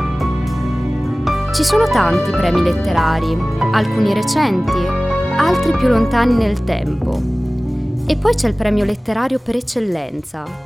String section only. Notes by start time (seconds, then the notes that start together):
Already playing: B3 D4 F#4
1.27 G3 G4 B4 D5
2.97 C#4 E4 A4
4.68 F#3 F#4 A#4 C#5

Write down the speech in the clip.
Ci sono tanti premi letterari, alcuni recenti, altri più lontani nel tempo e poi c'è il premio letterario per eccellenza,